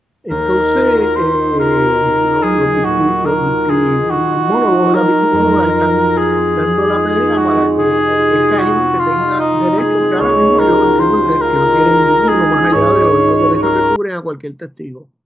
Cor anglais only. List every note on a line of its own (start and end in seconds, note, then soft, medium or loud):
0.30 1.17 A#4 medium
1.16 1.59 C5 medium
1.60 2.45 A#4 medium
2.43 2.86 G#4 medium
2.85 3.27 F#4 medium
3.26 3.71 A#4 soft
3.70 4.12 G#4 soft
4.10 4.96 F#4 medium
4.95 6.19 A#4 medium
6.17 7.39 G#4 soft
7.37 7.66 F#4 medium
7.78 8.60 G#4 medium
8.58 9.01 F#4 medium
9.00 9.39 F4 medium
9.40 9.80 D#4 medium
9.79 10.21 G#4 medium
10.20 10.60 C#5 medium
10.59 11.01 A#4 medium
10.99 11.42 C5 medium
11.41 12.30 A#4 medium
12.28 12.75 G#4 medium
12.73 13.62 C#5 medium
13.62 13.96 A#4 medium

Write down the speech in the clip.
Entonces, los, los victimólogos y las victimólogas están dando la pelea para que eh, esa gente tenga derechos que ahora mismo yo entiendo que, no tienen ninguno, más allá de los mismos derechos que cubren a cualquier testigo.